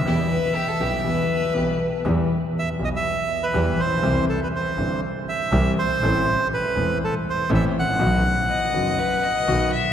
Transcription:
X:1
M:4/4
L:1/16
Q:1/4=121
K:Em
V:1 name="Bandoneon"
e12 z4 | z4 e2 ^d e4 B3 c2- | c2 A B c4 z2 e4 c2- | c4 B4 A2 c2 e2 f2- |
f12- f2 z2 |]
V:2 name="Violin"
z2 B2 G A G2 B8 | z16 | z16 | z16 |
z4 ^d4 B2 d4 e2 |]
V:3 name="String section"
[B,EG]2 z4 [B,EG]2 [B,EG]2 z2 [B,EG]2 z2 | z16 | z16 | z16 |
z16 |]
V:4 name="Grand piano" clef=bass
[E,,E,G,B,G]2 z4 [B,,,B,,E,G,B,G]2 [E,,E,G,B,G]2 z2 [B,,,B,,E,G,B,G]2 z2 | [E,,E,G,B,G]2 z4 [B,,,B,,E,G,B,G]2 z4 [E,,E,G,B,G]2 z/2 A,,,/2 ^A,,,/2 B,,,/2 | [C,,C,E,G,CG]2 z4 [G,,,G,,E,G,CG]2 z4 [C,,C,E,G,CG]2 z2 | [A,,,A,,E,A,CA]2 z4 [E,,,E,,E,A,CA]2 z4 [A,,,A,,E,A,CA]2 z/2 ^G,,,/2 A,,,/2 ^A,,,/2 |
[B,,,B,,^D,F,B,F]2 z4 [F,,,F,,D,F,B,F]2 z4 [B,,,B,,D,F,B,F]2 z2 |]
V:5 name="Double bass" clef=bass
E,,2 z4 B,,,2 E,,2 z2 B,,,2 z2 | E,,2 z4 B,,,2 z4 E,,2 ^A,,,2 | C,,2 z4 G,,,2 z4 C,,2 z2 | A,,,2 z4 E,,,2 z4 A,,,2 A,,,2 |
B,,,2 z4 F,,,2 z4 B,,,2 z2 |]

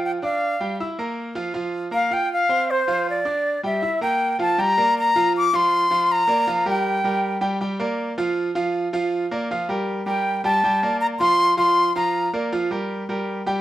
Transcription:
X:1
M:4/4
L:1/8
Q:1/4=159
K:Gdor
V:1 name="Flute"
g f3 z4 | z2 f g f2 c2 | d3 e2 g2 a | b2 b2 d' c'3 |
b3 g4 z | z8 | z4 z g2 a- | a2 b c'2 c'2 b- |
b z6 z |]
V:2 name="Grand piano"
[F,Ff] [Ddd']2 [G,Gg] [Eee'] [B,Bb]2 [F,Ff] | [F,Ff]2 [B,Bb] [Fff']2 [Ccc']2 [F,Ff]- | [F,Ff] [Ddd']2 [G,Gg] [Eee'] [B,Bb]2 [F,Ff] | [G,Gg] [B,Bd]2 [F,Ff]2 [F,Ff]2 [F,Ff]- |
[F,Ff] [B,Bd] [F,Ff] [G,GB]2 [G,GB]2 [G,Gg] | [G,Gg] [B,Bd]2 [F,Ff]2 [F,Ff]2 [F,Ff]- | [F,Ff] [B,Bd] [F,Ff] [G,GB]2 [G,GB]2 [G,Gg] | [G,Gg] [B,Bd]2 [F,Ff]2 [F,Ff]2 [F,Ff]- |
[F,Ff] [B,Bd] [F,Ff] [G,GB]2 [G,GB]2 [G,Gg] |]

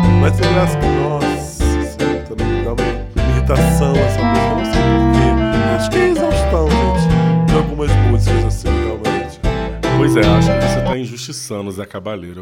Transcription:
X:1
M:4/4
L:1/16
Q:"Swing" 1/4=153
K:C
V:1 name="Steel-string acoustic guitar"
[D,F,B,DG]2 z2 [D,F,B,DG] z3 [D,F,B,DG]2 z2 [D,F,B,DG] z3 | [D,F,CDA]2 z2 [D,F,CDA] z3 [D,F,B,DG]2 z2 [D,F,B,DG] z3 | [C,G,_B,EG]2 z2 [C,G,B,EG] z3 [C,G,B,EG]2 z2 [C,G,B,EG] z3 | [C,G,_B,EG]2 z2 [C,G,B,EG] z3 [C,G,B,EG]2 z2 [C,G,B,EG] z3 |
[^C,E,^A,^CG]2 z2 [C,E,A,CG] z3 [C,E,A,CG]2 z2 [C,E,A,CG] z3 | [D,F,B,DG]2 z2 [D,F,B,DG] z3 [D,F,B,DG]2 z2 [D,F,B,DG] z3 | [E,G,CEA]2 z2 [E,G,CEA] z3 [E,G,CEA]2 z2 [E,G,CEA] z3 |]
V:2 name="Steel-string acoustic guitar"
[D,F,B,DG]2 z2 [D,F,B,DG] z3 [D,F,B,DG]2 z2 [D,F,B,DG] z3 | [D,F,CDA]2 z2 [D,F,CDA] z3 [D,F,B,DG]2 z2 [D,F,B,DG] z3 | [C,G,_B,EG]2 z2 [C,G,B,EG] z3 [C,G,B,EG]2 z2 [C,G,B,EG] z3 | [C,G,_B,EG]2 z2 [C,G,B,EG] z3 [C,G,B,EG]2 z2 [C,G,B,EG] z3 |
[^C,G,^A,EG]2 z2 [C,G,A,EG] z3 [C,G,A,EG]2 z2 [C,G,A,EG] z3 | [D,F,B,DG]2 z2 [D,F,B,DG] z3 [D,F,B,DG]2 z2 [D,F,B,DG] z3 | [E,G,CEA]2 z2 [E,G,CEA] z3 [E,G,CEA]2 z2 [E,G,CEA] z3 |]
V:3 name="Steel-string acoustic guitar"
B,2 z3/2 F,/2 G,2 F,8 z2 | z16 | z4 G,4 _B,2 E4 C2 | E6 C6 z2 ^C2- |
^C2 z3/2 A,/2 ^A,2 A,8 z2 | z16 | z4 E,4 G,2 C4 A,2 |]
V:4 name="Bass clarinet" clef=bass
F,2 z3/2 _E,/2 =E,2 D,8 z2 | z16 | z4 E,4 G,2 _B,4 A,2 | _B,6 A,6 z2 G,2- |
G,2 z3/2 F,/2 ^F,2 E,8 z2 | z16 | z4 C,4 E,2 G,4 ^F,2 |]
V:5 name="Upright bass" clef=bass
G,,,8 D,,8 | D,,8 G,,,8 | C,,8 G,,,8 | C,,8 G,,,8 |
^C,,8 ^A,,,4 =A,,,4 | G,,,8 D,,8 | A,,,8 E,,,8 |]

